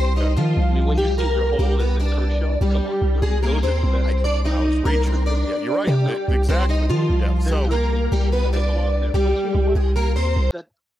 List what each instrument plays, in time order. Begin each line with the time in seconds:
Already playing: 808-style bass C2, steel-string acoustic guitar C4 C5
0.16 steel-string acoustic guitar D#4 D#5
0.36 808-style bass D#3, steel-string acoustic guitar F3 F4
0.57 808-style bass C2
0.98 steel-string acoustic guitar G3 G4
1.18 steel-string acoustic guitar A#3 A#4
1.59 808-style bass C2, steel-string acoustic guitar G3 G4
1.79 steel-string acoustic guitar B3 B4
2.00 steel-string acoustic guitar D4 D5
2.61 808-style bass C2, steel-string acoustic guitar G3 G4
3.02 808-style bass C2
3.22 808-style bass C2, steel-string acoustic guitar G#3 G#4
3.43 steel-string acoustic guitar A#3 A#4
3.63 808-style bass D#2, steel-string acoustic guitar C4 C5
3.83 808-style bass C2
4.24 steel-string acoustic guitar D4 D5
4.45 steel-string acoustic guitar D#4 D#5
4.85 808-style bass C2, steel-string acoustic guitar A#3 A#4
5.06 steel-string acoustic guitar C4 C5
5.26 steel-string acoustic guitar D4 D5
5.87 808-style bass C3, steel-string acoustic guitar G3 G4
6.28 808-style bass C2
6.49 808-style bass C2, steel-string acoustic guitar C4 C5
6.69 steel-string acoustic guitar D#4 D#5
6.89 808-style bass D#3, steel-string acoustic guitar F3 F4
7.10 808-style bass C2
7.51 steel-string acoustic guitar G3 G4
7.71 steel-string acoustic guitar A#3 A#4
8.12 808-style bass C2, steel-string acoustic guitar G3 G4
8.32 steel-string acoustic guitar B3 B4
8.53 steel-string acoustic guitar D4 D5
9.14 808-style bass C2, steel-string acoustic guitar G3 G4
9.55 808-style bass C2
9.75 808-style bass C2, steel-string acoustic guitar G#3 G#4
9.96 steel-string acoustic guitar A#3 A#4
10.16 808-style bass D#2, steel-string acoustic guitar C4 C5
10.36 808-style bass C2